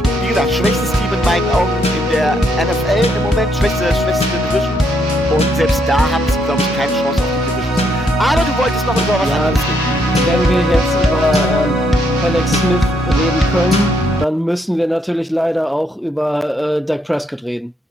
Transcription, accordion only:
\new Staff \with { instrumentName = "Accordion" } { \time 4/4 \key b \major \tempo 4 = 101 << { <dis'' fis'' dis'''>1~ | <dis'' fis'' dis'''>1 | <cis'' gis'' e'''>1 | <dis'' fis'' dis'''>1 |
<cis'' fis'' dis'''>1~ | <cis'' fis'' dis'''>1 | } \\ { ais''1~ | ais''1 | b''1 | ais''1 |
b''1 | cis'''1 | } >> }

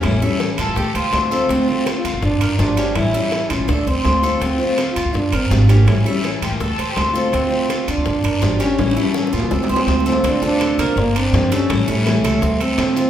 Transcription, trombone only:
\new Staff \with { instrumentName = "Trombone" } { \time 4/4 \key d \minor \tempo 4 = 165 a8 cis'4 r2 r8 | \tuplet 3/2 { c'4 c'8~ c'8 f'4 } d'4 d'4 | e'4. cis'8 d'8 c'4 r8 | \tuplet 3/2 { c'4 c'8~ c'8 f'4 } d'8 c'4 bes8 |
a8 cis'4 r2 r8 | c'4. d'2 cis'8~ | cis'4. bes8 c'8 c'4. | d'8 d'4. bes8 c'4 cis'8~ |
cis'8 a2 c'4. | }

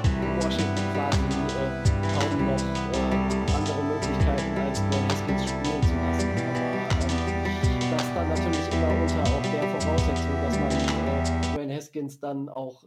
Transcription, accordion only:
<<
  \new Staff \with { instrumentName = "Accordion" } { \time 4/4 \key c \lydian \tempo 4 = 83 b'1 | a'1 | d''1 | e''1 | }
  \new Staff \with { instrumentName = "Accordion" } { \time 4/4 \key c \lydian <c e'>1~ | <c e'>1 | <e b g'>1~ | <e b g'>1 | }
>>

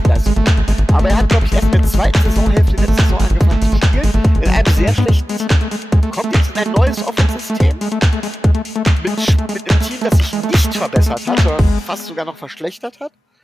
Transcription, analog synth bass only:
\new Staff \with { instrumentName = "Analog synth bass" } { \clef bass \time 4/4 \key gis \phrygian \tempo 4 = 143 r16 gis,,16 gis,,16 gis,,16 r16 gis,,16 gis,,16 gis,,16 r16 gis,,16 gis,,16 gis,,16 r16 gis,,16 gis,,16 gis,,16 | r16 gis,,16 gis,,16 gis,,16 r16 gis,,16 gis,,16 gis,,16 r16 gis,,16 gis,,16 gis,,16 r16 gis,,16 gis,,16 gis,,16 | r16 gis,,16 gis,,16 gis,,16 r16 gis,,16 gis,,16 gis,,16 r16 gis,,16 gis,,16 gis,,16 r16 gis,,16 gis,16 gis,16 | r1 |
r1 | r1 | r2. r8 gis,,8 | r1 | }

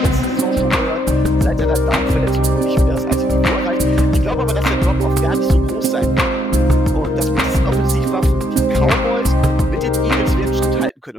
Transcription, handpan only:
\new Staff \with { instrumentName = "Handpan" } { \time 4/4 \key c \minor \tempo 4 = 88 r8 c'8 c''16 r16 ees'16 r8 bes'8 c'8 g'16 r16 c'16 | r8 c'8 c''16 r16 ees'16 r8 bes'8 c'8 g'16 r16 c'16 | r8 c'8 c''16 r16 ees'16 r8 bes'8 c'8 g'16 r16 c'16 | r8 c'8 c''16 r16 ees'16 r8 bes'8 c'8 g'16 r16 c'16 | }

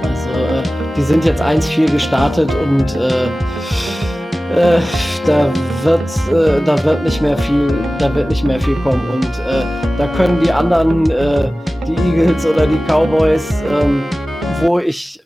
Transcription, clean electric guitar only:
\new Staff \with { instrumentName = "Clean electric guitar" } { \time 4/4 \key f \minor \tempo 4 = 98 ees'16 r8 c'16 r16 bes16 r16 g16 r16 f16 g16 r8 c'16 bes16 r16 | f'16 r8 c'16 r16 bes16 r16 aes16 r16 g16 aes16 r8. aes16 r16 | f'16 r8 c'16 r16 bes16 r16 aes16 r16 g16 aes16 r8 c'16 bes16 r16 | bes16 r8 c'16 r16 bes16 r16 g16 r16 f16 g16 r8. g16 r16 |
bes16 r8 c'16 r16 bes16 r16 g16 r16 f16 g16 r8 c'16 bes16 r16 | des'16 r8 c'16 r16 bes16 r16 aes16 r16 g16 aes16 r8. aes16 r16 | }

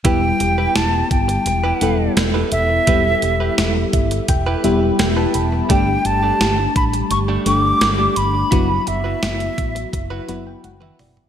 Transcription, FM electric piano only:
\new Staff \with { instrumentName = "FM electric piano" } { \time 4/4 \key e \minor \tempo 4 = 85 << { r1 | r4. e''8 g''16 g''16 e''8 g''16 a''16 b''8 | r1 | r2 r8 b''16 g''16 fis''16 e''16 d''8 | } \\ { <g b e' g'>4. r4 <g b e' a'>4. | <g b e' g'>4. r4 <g b e' g'>4. | <g a d' g'>4. r4 <g a d' g'>4. | <fis b e' fis'>4. r4 <fis b e' fis'>4. | } >> }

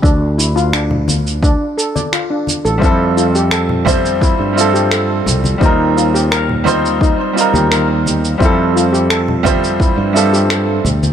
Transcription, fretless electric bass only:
\new Staff \with { instrumentName = "Fretless electric bass" } { \clef bass \time 4/4 \key d \dorian \tempo 4 = 86 d,2~ d,16 r4. a,,16 | f,2~ f,16 g,4~ g,16 c,8 | ees,2~ ees,16 r8 ees,4~ ees,16 | f,2~ f,16 g,4~ g,16 d,8 | }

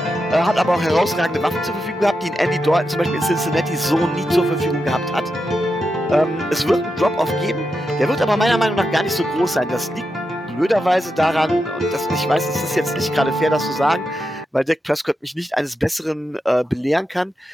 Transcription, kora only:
<<
  \new Staff \with { instrumentName = "Kora" } { \time 4/4 \key f \lydian \tempo 4 = 100 <f' c''>16 b'8 a'8. c''8. a'16 b'8 a'8. c''16 | a'16 g'8 f'8. g'8. f'16 g'8 f'8. a'16~ | a'16 r16 d''16 f'8 a'8. r16 g'8 d''16 c''8 b'8~ | b'16 r16 b'16 d'8 f'8. r16 e'8 b'16 a'8 g'8~ |
g'16 r16 d''16 f'8. r8. g'8 d''16 c''8 b'8~ | b'16 r16 b'16 d'8 f'8. r16 e'8 b'16 a'8 g'8 | }
  \new Staff \with { instrumentName = "Kora" } { \time 4/4 \key f \lydian f8 r8 c'8 r16 f8 r16 f'8 r16 f8 r16 | d8 r8 a8 r16 d8 r16 d'8 r16 d8 r16 | f8 r8 f8 r16 c'8 r16 f'8 r16 f'8 r16 | d8 r8 d8 r16 a8 r16 d'8 r16 d'8 r16 |
f8 r8 f8 r16 c'8 r16 f'8 r16 f'8 r16 | d8 r8 d8 r16 a8 r16 d'8 r16 d'8 r16 | }
>>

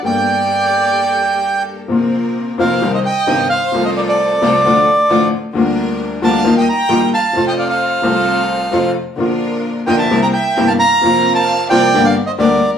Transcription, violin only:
\new Staff \with { instrumentName = "Violin" } { \time 4/4 \key g \minor \tempo 4 = 131 d''2.~ d''8 r8 | \key bes \major r4. c''8. c''16 ees''4 c''8~ | c''16 c''16 bes'16 a'2~ a'8. r8 | r4. f''8. ees''16 g''4 f''8~ |
f''16 ees''16 d''16 c''2~ c''8. r8 | r4. ees''16 e''8 g''16 e''8. f''16 f''8~ | f''8. f''8. d''8. d''8 c''16 bes'8. r16 | }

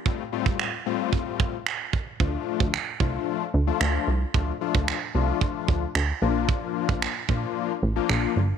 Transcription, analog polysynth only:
\new Staff \with { instrumentName = "Analog polysynth" } { \time 4/4 \key d \minor \tempo 4 = 112 <a, g a c' f'>16 r16 <a, g a c' f'>8. r16 <a, g a c' f'>4~ <a, g a c' f'>16 r4 r16 | <f a d' f'>4 r8 <f a d' f'>8. r8 <f a d' f'>8. r8 | <f a d' f'>16 r16 <f a d' f'>8. r16 <f a d' f'>4~ <f a d' f'>16 r8. <f bes d' f'>8~ | <f bes d' f'>4 r8 <f bes d' f'>8. r8 <f bes d' f'>8. r8 | }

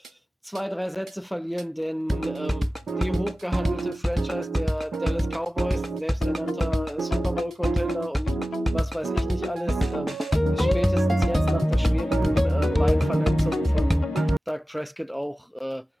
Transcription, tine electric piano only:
\new Staff \with { instrumentName = "Tine electric piano" } { \time 4/4 \key ees \minor \tempo 4 = 117 << { r1 | r1 | r1 | r1 |
r2 r8 aes''8 ges''8 des''8 | r1 | r1 | } \\ { r1 | <f des' ees' aes'>4 r8 <f des' ees' aes'>8. r8 <f des' ees' f'>8. r8 | <f des' ees' aes'>4 r8 <f des' ees' bes'>8. r8 <f des' ees' aes'>8. r8 | <f des' ees' bes'>4 r8 <f des' ees' aes'>8. r8 <f des' ees' f'>8. r8 |
<ges ces' fes' aes'>4 r8 <ges ces' fes' aes'>8. r8 <ges ces' fes' aes'>8. r8 | r16 <ges des' ees' bes'>8 r8 <ges des' ees' des''>4~ <ges des' ees' des''>16 r4 <ges des' ees' bes'>8 | r16 <ges des' ees' bes'>8 r8 <ges des' ees' bes'>4~ <ges des' ees' bes'>16 r4 <ges des' ees' bes'>8 | } >> }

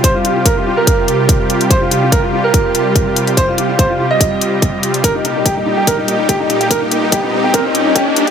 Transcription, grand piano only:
\new Staff \with { instrumentName = "Grand piano" } { \time 4/4 \key ees \mixolydian \tempo 4 = 144 c''16 f'16 f'16 f'16 bes'16 f'16 f'16 bes'2 r16 | c''16 f'16 f'16 f'16 bes'16 f'16 f'16 bes'2 r16 | c''16 f'16 f'16 f'16 c''16 f'16 f'16 ees''2 r16 | bes'16 ees'16 ees'16 ees'16 g'16 ees'16 ees'16 g'16 bes'16 ees'16 ees'16 ees'16 g'16 ees'16 ees'16 g'16 |
bes'16 ees'16 ees'16 ees'16 g'16 ees'16 ees'16 g'16 bes'16 ees'16 ees'16 ees'16 g'16 ees'16 ees'16 g'16 | }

